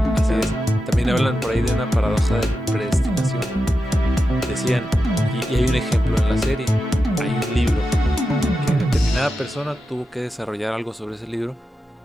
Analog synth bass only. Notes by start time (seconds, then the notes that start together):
0.05 A1
0.30 A2
0.42 A1
0.67 A2
0.93 A1
1.17 A2
1.55 A1
1.68 A1
2.05 A1
2.30 A2
2.42 A1
2.67 A2
2.93 C2
3.18 C3
3.55 C2
3.67 C2
4.05 C2
4.30 C3
4.42 C2
4.67 C3
4.92 A1
5.17 A2
5.55 A1
5.67 A1
6.05 A1
6.30 A2
6.42 A1
6.68 A2
6.93 D2
7.18 D3
7.55 D2
7.67 D2
8.05 D2
8.30 D3
8.43 D2
8.68 D3
8.93 A1